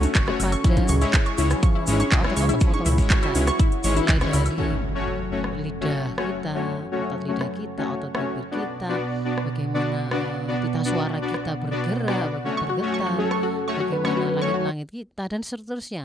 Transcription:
Already playing: C#4 F#4 A4
0.03 closed hi-hat, high conga, shaker
0.15 F#1 C#6, kick, clap, closed hi-hat, shaker
0.28 A3 C#4 F#4 C#5, cross-stick
0.40 F#1, open hi-hat, high woodblock, shaker
0.52 C#6, closed hi-hat, high woodblock, shaker
0.64 G#3 C#4 E4 G#4 C#5, kick, closed hi-hat, shaker
0.77 kick, closed hi-hat, high conga
0.88 C#2 C#6, mid tom, open hi-hat, shaker
1.01 G#3 C#4 E4 C#5, closed hi-hat, shaker
1.13 kick, clap, closed hi-hat, shaker
1.26 C#6, closed hi-hat
1.38 C#2 G#3 C#4 E4 C#5, open hi-hat, high conga, shaker
1.50 cross-stick, closed hi-hat, shaker
1.63 C#6, kick, closed hi-hat, shaker
1.75 E4
1.87 G#1 G#3 C#4 E4 C#5, open hi-hat, shaker
2.00 C#6, closed hi-hat, high conga, shaker
2.12 C#2 E4, kick, clap, closed hi-hat, shaker
2.24 G#3 C#4 E4 C#5, cross-stick, high woodblock
2.37 C#2 C#6, open hi-hat, shaker
2.49 E4, closed hi-hat, mid tom, high woodblock, shaker
2.60 G#3 C#4 E4 F#4 C#5, kick, closed hi-hat, shaker
2.74 C#6, closed hi-hat, high conga
2.86 C#2 E4, mid tom, open hi-hat, shaker
2.98 G#3 C#4 E4 C#5, kick, closed hi-hat, shaker
3.10 C#6, kick, clap, closed hi-hat, shaker
3.23 E4, closed hi-hat, high woodblock
3.35 C#2 G#3 C#4 E4 C#5, open hi-hat, high conga, shaker
3.47 C#6, cross-stick, closed hi-hat, shaker
3.59 E4, kick, closed hi-hat, shaker
3.72 closed hi-hat
3.84 G#1 G#3 C#4 E4 C#5 C#6, open hi-hat, shaker
3.97 E4, closed hi-hat, high conga, shaker
4.08 C#2, kick, clap, closed hi-hat, shaker
4.21 G#3 C#4 E4 C#5 C#6, cross-stick, closed hi-hat
4.33 C#2 E4, open hi-hat, high woodblock, shaker
4.46 closed hi-hat, high woodblock, shaker
4.58 F#3 A3 C#4 F#4 A4 C#5 F#5, impact
4.95 A3 C#4 F#4 C#5
5.32 A3 C#4 F#4 C#5
5.44 cross-stick
5.81 A3 C#4 F#4 C#5
6.18 A3 C#4 F#4 C#5, cross-stick
6.55 A3 C#4 F#4 C#5
6.92 A3 C#4 F#4 C#5
7.28 A3 C#4 F#4 C#5
7.41 cross-stick
7.78 A3 C#4 F#4 C#5
8.15 A3 C#4 F#4 C#5, cross-stick
8.51 B2 B3 D4 F#4 D5
8.88 B3 D4 F#4 D5
9.25 B3 D4 F#4 D5
9.38 cross-stick
9.74 B3 D4 F#4 D5
10.11 B3 D4 F#4 D5, cross-stick
10.48 B3 D4 F#4 D5
10.85 B3 D4 F#4 D5
11.22 B3 D4 F#4 D5
11.34 cross-stick
11.71 B3 D4 F#4 D5
12.08 B3 D4 F#4 D5, cross-stick
12.45 F#3 A3 C#4 F#4 A4 C#5
12.57 C#6
12.69 F#4
12.82 A3 C#4 F#4 C#5
12.94 C#6
13.06 F#4
13.18 A3 C#4 F#4 A4 C#5
13.31 C#6, cross-stick
13.43 F#4
13.68 A3 C#4 F#4 C#5 C#6
13.80 F#4
13.92 B4
14.05 A3 C#4 F#4 C#5 C#6, cross-stick
14.17 F#4
14.41 A3 C#4 F#4 C#5 E5 C#6
14.54 F#4

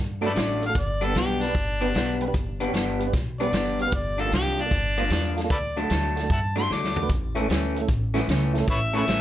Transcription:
Already playing: G2
0.21 D3 F#3 A3 D4 F#4 A4, closed hi-hat
0.26 A4 B4 D5
0.34 A1 D3 F#3 A3 D4, snare, closed hi-hat
0.62 F#4 A4, closed hi-hat
0.66 A3 D4 F#4 A4 F5
0.75 G1, kick, closed hi-hat
0.79 D5
1.01 G2 G3 B3 D4 G4 A4 B4, closed hi-hat
1.08 B3 D4 G4 B4
1.14 B1 G2 G3 B3 D4 G4, snare, closed hi-hat
1.41 D4 G4 B4, snare, closed hi-hat
1.48 B3 D4 G4 B4
1.55 G1, kick, closed hi-hat
1.81 G2 G3 B3 D4 G4 B4, closed hi-hat
1.94 B1 G2 G3 B3 D4, snare, closed hi-hat
2.21 G4 B4, closed hi-hat
2.28 B3 D4 G4 B4
2.34 G1, kick, closed hi-hat
2.60 G2 G3 B3 D4 G4 B4, closed hi-hat
2.68 B3 D4 G4 C#5
2.73 G1 G2 G3 B3 D4, snare, closed hi-hat
2.99 G4 B4, closed hi-hat
3.07 B3 D4 G4 B4
3.13 B1, kick, snare, closed hi-hat
3.40 G2 G3 B3 D4 G4 B4 D5, closed hi-hat
3.53 G1 G2 G3 B3 D4, snare, closed hi-hat
3.79 G4 C#5 F5, closed hi-hat
3.87 B3 D4 G4 B4
3.92 G1 D5, kick, closed hi-hat
4.18 G2 F3 A#3 D4 F4 A4, closed hi-hat
4.26 A#3 D4 F4 G4
4.31 C2 G2 F3 A#3 D4 G4, snare, closed hi-hat
4.58 D4 F4 G4, closed hi-hat
4.66 A#3 D4 F4 A4
4.71 G1, kick, snare, closed hi-hat
4.97 G2 F3 A#3 D4 F4 C5, closed hi-hat
5.10 E2 G2 F3 A#3 D4, snare, closed hi-hat
5.37 F4 A4, snare, closed hi-hat
5.44 A#3 D4 F4 A4
5.50 D2 A4 B4 D5, kick, closed hi-hat
5.76 D3 F#3 A3 D4 F#4 A4 A5, closed hi-hat
5.83 A3 D4 F#4 A4
5.90 D2 D3 F#3 A3 D4, snare, closed hi-hat
6.16 F#4 A4, snare, closed hi-hat
6.23 A3 D4 F#4 A4
6.30 G2 E5 F#5 A5, kick, closed hi-hat
6.56 D3 F#3 A3 D4 F#4 A4 C6, snare, closed hi-hat
6.70 D2 D3 F#3 A3 D4 D6, snare
6.85 snare
6.96 F#4 A4, floor tom
7.02 A3 D4 F#4 B4
7.09 A1, kick, closed hi-hat
7.35 A2 E3 A3 C#4 E4 A4, closed hi-hat
7.41 A3 C#4 E4 A4
7.49 D2 A2 E3 A3 C#4, snare, closed hi-hat
7.75 E4 A4, closed hi-hat
7.81 A3 C#4 E4 A4
7.88 A1, kick, closed hi-hat
8.14 A2 E3 A3 C#4 E4 F#4, snare, closed hi-hat
8.28 C#2 A2 E3 A3 C#4, snare, closed hi-hat
8.54 E4 A4, snare, closed hi-hat
8.60 A3 C#4 E4 A4
8.67 A1 B4 C#5 E5, kick, closed hi-hat
8.93 A2 E3 A3 C#4 E4 A4 B4 C#5 E5, closed hi-hat
8.98 A3 C#4 E4 A4
9.07 A1 A2 E3 A3 C#4, snare, closed hi-hat

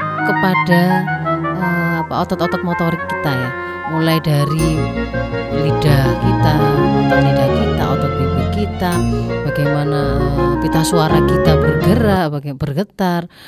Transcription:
Already playing: G#2 D#4 G#4
0.01 D#3 D#5
0.05 C4
0.10 F#4
0.14 D#4 A#4 F#5
0.36 A#5
0.54 A#5 C6
0.72 A#5
0.90 G#5 A#5
1.07 E2 F#5
1.12 C4
1.17 G4
1.21 A#4 E5
1.26 E4
1.44 D5
1.61 C5 A#5
1.98 A#5
2.17 F2
2.21 C4
2.26 F4
2.30 A4
2.35 F4
2.44 A4
2.52 A#4
2.70 C5 A5
2.90 F#2
2.95 A#3 C#5
2.99 C#4
3.04 A#4 C5
3.08 F#4 A#5
3.26 F2 A#4
3.32 A#3
3.36 C#4
3.41 F4 A#4
3.46 F4
3.84 G#5
3.93 A#5
4.03 F2
4.08 A3 C6
4.12 C4
4.17 C5
4.22 F4
4.39 C#6
4.49 D#6
4.57 A#1 A#2 C#4 F4 C#5 F5, triangle
4.76 A#1 A#2 F3 C#4 G#4 C#5 F5
4.95 A#1 A#2 C#4 A#4 C#5 F5
5.13 A#1 A#2 C#4 F4 C5 C#5 F5
5.31 A#1 A#2 C#4 A#4 C#5 F5
5.49 A#1 A#2 C#4 F4 G#4 C#5 F5
5.67 A#1 A#2 D#4 C5 G#5
5.85 A#1 A#2 G#3 D#4 F#4 C5 G#5
6.03 A#1 A#2 D#4 F4 C5 G#5
6.21 A#1 A#2 D#4 G#4 C5 G#5
6.39 A#1 A#2 D#4 C5 D#5 G#5
6.57 A#1 A#2 D#4 G#4 C5 G#5
6.75 C#2 C#3 C#4 F4 F5 G#5
6.93 C#4 G#4
7.11 G#4 C5
7.29 C#5
7.46 D#2 D#3 A#3 F#4 D#5 F#5
7.64 F#4 G#4 A#4
7.81 F1 F2 F3 A3 A4 C5 F5
8.02 F4
8.20 C5
8.38 D#5 F5
8.56 F5 A5
8.74 F5 F#5
8.92 A#1 A#2 F4, triangle
9.11 C#4 G#4
9.28 A#3 A#4 C#5 F5
9.47 C5 C#5
9.64 A#3 A#4 C#5 F5
9.83 G#4 C#5
10.01 A#1 A#2
10.19 C4 F#4
10.36 C4 F4 C5 G#5
10.55 D#4 G#4
10.72 C4 C5 G#5
10.91 G#4 C5
11.08 C#2 C#3 C#4 F4 F5 G#5
11.27 F#4 G#4 C#5
11.45 D#2 D#3 A#3 G#4 D#5 F#5
11.63 F#4 A#4
11.81 F1 F2 F3 A3 F4 D#5 F5
12.00 F4 A4
12.11 A4

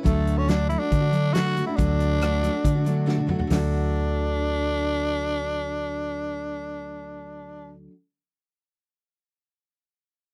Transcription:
0.03 D2 D3 F#3 A3 D4 F#4, kick, closed hi-hat
0.27 closed hi-hat
0.38 C#4
0.48 D3 F#3 A3 D4 F#4, snare, closed hi-hat
0.69 F#3 A3 D4 E4 F#4, closed hi-hat
0.79 A3 D4 F#4
0.92 D3, kick, closed hi-hat
1.00 A3 D4 F#4
1.11 F#3 A3 D4 F#4, closed hi-hat
1.33 D3 F#3 A3 D4 F#4, snare, closed hi-hat
1.56 F#3 A3 D4 F#4, closed hi-hat
1.66 A3 D4 E4 F#4
1.77 D2 D3 F#3 A3 D4 F#4, kick, closed hi-hat
2.00 closed hi-hat
2.21 D3 F#3 A3 D4 F#4, cross-stick, closed hi-hat
2.43 F#3 A3 D4 F#4, closed hi-hat
2.53 A3 D4 F#4
2.65 D3, kick, closed hi-hat
2.75 A3 D4 F#4
2.85 F#3 A3 D4 F#4, closed hi-hat
3.06 D3 F#3 A3 D4 F#4, snare
3.17 A3 D4 F#4, high tom
3.27 F#3 A3 D4 F#4, mid tom
3.38 A3 D4 F#4, floor tom
3.47 D2 D3 F#3 D4, floor tom, open hi-hat
3.51 A3 D4 F#4, snare

